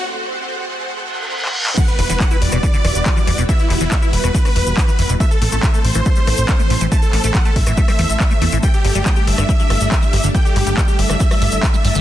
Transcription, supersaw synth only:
\new Staff \with { instrumentName = "Supersaw synth" } { \time 4/4 \key e \minor \tempo 4 = 140 << { r1 | fis''8 r8 fis''8 d''2~ d''8 | e''8 r8 e''8 b'2~ b'8 | e''8 r8 e''8 c''2~ c''8 |
a''8 r8 fis''8 e''2~ e''8 | g''8 r8 g''8 e''2~ e''8 | g''8 r8 g''8 e''2~ e''8 | } \\ { r1 | r16 b'16 b'16 b'16 r16 b'16 r2 r8 | r16 e'16 e'16 e'16 r16 e'16 r2 r8 | r16 a'16 a'16 a'16 r16 a'16 r2 r8 |
r16 a'16 a'16 a'16 r16 a'16 r2 r8 | r16 g'16 g'16 g'16 r16 g'16 r2 r8 | r16 g'16 g'16 g'16 r16 g'16 r2 r8 | } >> }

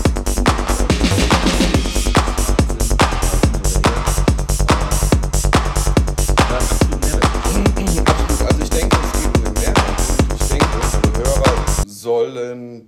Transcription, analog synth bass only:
\new Staff \with { instrumentName = "Analog synth bass" } { \clef bass \time 4/4 \key g \minor \tempo 4 = 142 r16 g,,16 g,,16 g,,16 r16 g,,16 g,,16 g,,16 r16 bes,,16 g,16 bes,,16 r16 g,,16 g,,16 g,,16 | r16 g,,16 g,,16 g,,16 r16 g,,16 g,,16 g,,16 r16 g,,16 g,,16 g,,16 r16 f,,16 f,,16 f,,16 | r16 g,,16 g,,16 g,,16 r16 g,,16 g,,16 g,,16 r16 g,,16 g,,16 g,,16 r16 g,,16 g,,16 g,,16 | r16 g,,16 g,,16 g,,16 r16 g,,16 g,,16 g,,16 r16 g,,16 g,,16 g,,16 r16 f,,16 f,,16 f,,16 |
r16 g,,16 g,,16 g,,16 r16 g,,16 g,,16 g,,16 r16 g,,16 g,,16 aes,,16 r16 bes,,16 bes,,16 bes,,16 | r16 g,,16 g,,16 g,,16 r16 g,,16 g,,16 g,,16 r16 g,,16 g,,16 g,,16 r16 f,,16 f,,16 f,,16 | r16 g,,16 g,,16 g,,16 r16 g,,16 g,,16 g,,16 r16 g,,16 g,,16 g,,16 r16 g,,16 g,,16 g,,16 | }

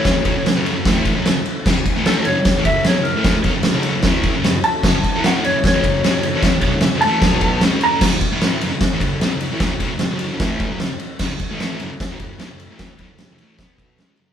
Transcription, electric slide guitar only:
\new Staff \with { instrumentName = "Electric slide guitar" } { \time 4/4 \key b \major \tempo 4 = 151 cis''4. r2 r8 | r4 a'8 cis''4 e''8 cis''8 ais'8~ | ais'4. r2 a''8~ | a''4 fis''8 cis''8 cis''2~ |
cis''4 r8 a''4. r8 ais''8 | \key b \lydian r1 | r1 | r1 |
r1 | }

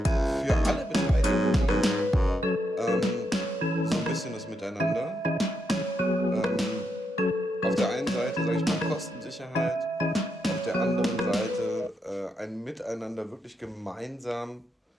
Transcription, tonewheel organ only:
\new Staff \with { instrumentName = "Tonewheel organ" } { \time 4/4 \key gis \phrygian \tempo 4 = 101 <e cis' gis'>16 r8 <e cis' gis'>16 r8 <e cis' gis'>16 r16 <fis b gis'>8. <fis b gis'>16 r4 | <fis cis' a'>16 r8 <fis cis' a'>16 r8 <fis cis' a'>16 r16 <e cis' a'>8. <e cis' a'>16 r4 | <e cis' gis'>16 r8 <e cis' gis'>16 r8 <e cis' gis'>16 r16 <fis b gis'>8. <fis b gis'>16 r4 | <fis cis' a'>16 r8 <fis cis' a'>16 r8 <fis cis' a'>16 r16 <e cis' a'>8. <e cis' a'>16 r4 |
<e cis' gis'>16 r8 <e cis' gis'>16 r8 <e cis' gis'>16 r16 <fis b gis'>8. <fis b gis'>16 r4 | }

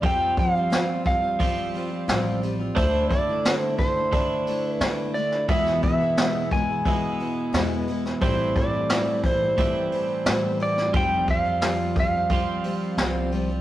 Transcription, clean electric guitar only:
\new Staff \with { instrumentName = "Clean electric guitar" } { \clef bass \time 4/4 \key f \lydian \tempo 4 = 88 <f g c' f'>2 <f g c' f'>2 | <d a d' e'>2 <d a d' e'>2 | <e, b, e gis b e'>2 <e, b, e gis b e'>2 | <a, e g c' e'>2 <a, e g c' e'>2 |
<f g c' f'>2 <f g c' f'>2 | }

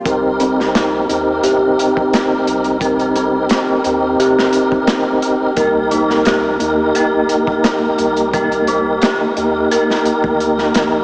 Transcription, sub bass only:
\new Staff \with { instrumentName = "Sub bass" } { \clef bass \time 4/4 \key c \minor \tempo 4 = 87 c,4. ees,8 g,,4. c,8~ | c,4 r8 ees,8 r2 | c,4. ees,8 g,,4. c,8~ | c,4 r8 ees,8 r8. d,8. bes,,8 | }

